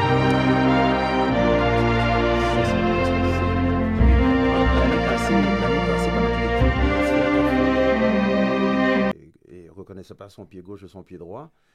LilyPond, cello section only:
\new Staff \with { instrumentName = "Cello section" } { \time 3/4 \key bes \major \tempo 4 = 138 c2. | bes,2. | f,2~ f,8 a8 | bes8 c'4. bes4 |
g8 f4. bes8 bes8 | c'8 d'4. c'4 | a8 g4. c'8 g8 | }